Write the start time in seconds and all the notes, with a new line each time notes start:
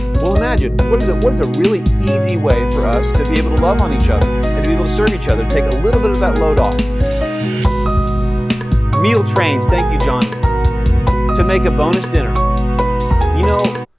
Already playing: G#1 B2 G#3 B3 F#4 B4
0.14 G#1 C#4 C#5, kick, closed hi-hat
0.20 closed hi-hat
0.25 closed hi-hat
0.31 closed hi-hat
0.35 G#1 D#4 D#5, kick, closed hi-hat
0.55 G#1 B2 G#3, kick, closed hi-hat
0.60 F#4
0.73 B2
0.79 G#1 G#3 B3 D#4 F#4 G#4 B4, kick, closed hi-hat
0.84 F#4
1.00 D#4 D#5, open hi-hat
1.22 closed hi-hat
1.43 closed hi-hat
1.54 closed hi-hat
1.64 snare, closed hi-hat
1.86 G#2, kick, closed hi-hat
2.07 C#4 C#5, closed hi-hat
2.29 closed hi-hat
2.50 G#1 B3 B4, kick, closed hi-hat
2.71 open hi-hat
2.83 A#3 A#4
2.92 A#1 G#3 G#4, closed hi-hat
3.14 G#1 B3 B4, kick, closed hi-hat
3.25 closed hi-hat
3.36 B1, snare, closed hi-hat
3.57 G#1 A#3 A#4, kick, closed hi-hat
3.79 G#1, kick, closed hi-hat
4.00 D#2, kick, closed hi-hat
4.16 B2
4.21 G#1 G#3 B3 B4, kick, closed hi-hat
4.27 F#4
4.43 D#4 D#5, open hi-hat
4.64 closed hi-hat
4.86 closed hi-hat
4.96 closed hi-hat
5.07 snare, closed hi-hat
5.29 G#1, kick, closed hi-hat
5.50 C#4 C#5, closed hi-hat
5.72 closed hi-hat
5.93 G#1 B3 B4, kick, closed hi-hat
6.14 open hi-hat
6.25 A#3 A#4
6.35 G#3 G#4, closed hi-hat
6.57 G#1 B3 B4, kick, closed hi-hat
6.64 closed hi-hat
6.72 closed hi-hat
6.79 snare, closed hi-hat, reverse cymbal
7.00 G#1 C#4 C#5, kick, closed hi-hat
7.06 closed hi-hat
7.11 closed hi-hat
7.16 closed hi-hat
7.21 D#4 D#5
7.40 B2 G#3
7.46 F#4
7.59 B2
7.64 G#1 G#3 B3 D#4 F#4 B4 B5, kick, closed hi-hat, crash, impact
7.70 F#4
7.86 D#5 D#6
7.97 G#1, kick
8.07 closed hi-hat
8.50 snare, closed hi-hat
8.61 cross-stick
8.72 G#2, kick, closed hi-hat
8.93 C#5 C#6, closed hi-hat
9.14 closed hi-hat
9.36 B4 B5, closed hi-hat
9.68 G#1 A#4 A#5, kick
9.78 G#4 G#5, closed hi-hat
10.00 B4 B5, closed hi-hat
10.22 snare, closed hi-hat
10.32 cross-stick
10.43 G#1 A#4 A#5, kick, closed hi-hat
10.64 G#1, kick, closed hi-hat
10.86 D#2, kick, closed hi-hat
10.97 G#1, kick
11.02 B2
11.07 G#1 G#3 D#4 B4 B5, kick, closed hi-hat
11.13 F#4
11.29 D#5 D#6
11.39 G#1, kick
11.50 closed hi-hat
11.93 snare, closed hi-hat
12.04 cross-stick
12.14 G#1, kick, closed hi-hat
12.35 C#5 C#6, closed hi-hat
12.57 closed hi-hat
12.79 B4 B5, closed hi-hat
13.00 open hi-hat
13.11 D#2 A#4 A#5, kick
13.21 G#4 G#5, closed hi-hat
13.43 B4 B5, closed hi-hat
13.48 closed hi-hat
13.54 closed hi-hat
13.59 closed hi-hat
13.64 snare, closed hi-hat
13.75 cross-stick